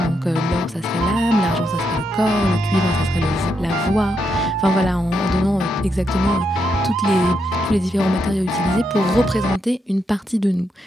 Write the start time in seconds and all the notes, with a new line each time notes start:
0.04 C3
0.36 C3 A#3 E4 A4
0.51 A2
0.84 C3 A#3 E4 A4
1.00 D2 C6
1.18 A#5
1.31 C3 A#3 E4 A4 G#5
1.47 A1 D#5
1.65 C5
1.79 C3 A#3 E4 A4 B4
1.95 A#1 A#4
2.13 G#4
2.27 A#2 G#3 D4 F4 G4
2.43 G#1 F4
2.74 A#2 G#3 D4 G4
2.91 F1
3.22 A#2 G#3 D4 G4
3.38 G1
3.70 A#2 G#3 D4 G4 F5, muted upright bass stroke
3.86 F1 G5
4.18 F2 D#3 A3 D4 A5
4.34 A1 A5
4.65 F2 D#3 A3 D4, muted upright bass stroke
4.82 A#1
5.12 A#2 G#3 D4 G4
5.29 D2
5.60 A#2 G#3 D4 G4
5.78 C2
6.08 C3 A#3 E4 A4
6.25 F2 C6
6.43 G#5
6.56 C3 A#3 E4 A4 C6
6.73 G2 G#5
6.91 C6
7.04 C3 A#3 E4 A4 G#5
7.21 E2 C6
7.39 C6
7.52 C3 A#3 E4 A4
7.69 F2
8.00 F2 D#3 A3 D4
8.17 D#2
8.48 F2 D#3 A3 D4
8.52 G#5
8.65 D2 F5
8.83 D#5
8.95 F2 D#3 A3 D4
8.99 C5
9.13 C2 D#5
9.32 C5
9.44 F2 D#3 A3 D4
9.48 G#4